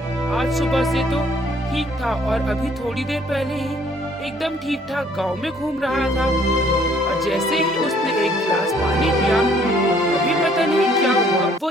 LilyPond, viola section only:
\new Staff \with { instrumentName = "Viola section" } { \clef bass \time 3/4 \key c \major \tempo 4 = 62 << { r2. | r4 f''8 e''8 d''8 c''8 | e'2. | f'2. | } \\ { b'4 d''4 c''4 | c''4 r2 | c16 e16 g16 e16 c16 e16 g16 e16 c16 e16 g16 e16 | d16 f16 g16 b16 g16 f16 d16 f16 g16 b16 g16 f16 | } >> }